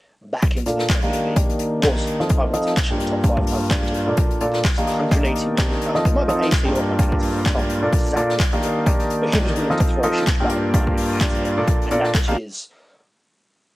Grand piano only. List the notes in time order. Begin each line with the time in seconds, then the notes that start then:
0.66 A#2 A#3 D4 F4 A4 D5
1.03 D#3 A#3 D4 D#4 G4 F5
1.36 D#3 A#3 D4 D#4 G4 D5
1.83 D#3 A#3 G4
2.20 F3 C4 D#4 F4 A4 D#5
2.53 F3 C4 D#4 F4 A4 D#5
2.90 G2 A#3 D4 F4 G4 G5
3.24 G2 A#3 D4 F4 G4 D5
3.71 G2 A#3 D4 F4 D5
4.07 A#2 A#3 D4 F4 A4 D5
4.41 A#2 A#3 D4 F4 A4 D5
4.78 D#3 A#3 D4 D#4 G4 F5
5.11 D#3 A#3 D4 D#4 G4 D5
5.58 D#3 A#3 D4 D#4 G4 D5
5.95 F3 C4 D#4 F4 A4 D#5
6.28 F3 C4 D#4 F4 A4 D#5
6.65 G2 A#3 D4 F4 G4 G5
6.99 G2 A#3 D4 F4 G4 D5
7.46 G2 A#3 D4 F4 G4 D5
7.82 A#2 A#3 D4 F4 A4 D5
8.16 A#2 A#3 D4 F4 A4 D5
8.53 D#3 A#3 D4 D#4 G4 F5
8.86 D#3 A#3 D4 D#4 G4 D5
9.33 D#3 A#3 D4 D#4 G4 D5
9.70 F3 C4 D#4 F4 A4 D#5
10.03 F3 C4 D#4 F4 A4 D#5
10.40 G2 A#3 D4 F4 G4 G5
10.74 G2 A#3 D4 F4 G4 D5
11.21 G2 A#3 D4 F4 G4 D5
11.57 A#2 A#3 D4 F4 A4 D5
11.91 A#2 A#3 D4 F4 A4 D5
12.28 D#3 A#3 D4 D#4 G4 F5